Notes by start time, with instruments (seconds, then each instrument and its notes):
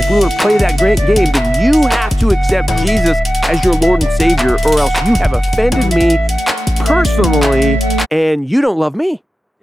Already playing: 808-style bass F#1, flute E5
0.02 closed hi-hat
0.21 flute F#5, closed hi-hat
0.31 closed hi-hat
0.40 clap, closed hi-hat
0.50 closed hi-hat
0.59 808-style bass F#1, closed hi-hat
0.69 closed hi-hat
0.78 flute E5, closed hi-hat
0.97 808-style bass F#1, flute D5, closed hi-hat
1.16 808-style bass F#1, flute F#5, closed hi-hat
1.26 closed hi-hat
1.35 flute E5, clap, closed hi-hat
1.45 closed hi-hat
1.54 closed hi-hat
1.73 flute F#5, closed hi-hat
1.83 closed hi-hat
1.92 clap, closed hi-hat
2.02 closed hi-hat
2.11 808-style bass F#1, closed hi-hat
2.21 kick, closed hi-hat
2.30 flute F#5, kick, closed hi-hat
2.49 808-style bass F#1, closed hi-hat
2.68 808-style bass D1, analog polysynth A2 E3, flute F#5, closed hi-hat
2.78 closed hi-hat
2.87 flute E5, closed hi-hat
2.97 808-style bass D1, closed hi-hat
3.06 closed hi-hat
3.25 flute F#5, closed hi-hat
3.35 closed hi-hat
3.44 clap, closed hi-hat
3.54 closed hi-hat
3.63 808-style bass D1, closed hi-hat
3.73 closed hi-hat
3.82 flute E5, closed hi-hat
4.01 808-style bass D1, flute D5, closed hi-hat
4.20 808-style bass D1, flute F#5, closed hi-hat
4.30 closed hi-hat
4.38 flute E5, clap, closed hi-hat
4.49 808-style bass D1, closed hi-hat
4.58 closed hi-hat
4.63 closed hi-hat
4.68 closed hi-hat
4.72 closed hi-hat
4.77 flute F#5, open hi-hat
4.86 closed hi-hat
4.96 clap, closed hi-hat
5.06 closed hi-hat
5.15 808-style bass D1, closed hi-hat
5.25 kick, closed hi-hat
5.34 flute F#5, kick, closed hi-hat
5.43 closed hi-hat
5.53 808-style bass D1, closed hi-hat
5.72 808-style bass A1, analog polysynth C#2 A2 E3, ambient pad A3 A4 C#5 E5, flute F#5, closed hi-hat
5.82 closed hi-hat
5.91 flute E5, closed hi-hat
6.00 808-style bass A1, closed hi-hat
6.10 closed hi-hat
6.29 flute F#5, closed hi-hat
6.38 closed hi-hat
6.48 clap, closed hi-hat
6.58 closed hi-hat
6.67 808-style bass A1, closed hi-hat
6.76 closed hi-hat
6.86 flute E5, closed hi-hat
7.05 808-style bass A1, flute D5, closed hi-hat
7.24 808-style bass A1, flute F#5, closed hi-hat
7.33 closed hi-hat
7.43 flute E5, clap, closed hi-hat
7.52 closed hi-hat
7.62 closed hi-hat
7.81 flute F#5, closed hi-hat
7.90 closed hi-hat
8.00 clap, closed hi-hat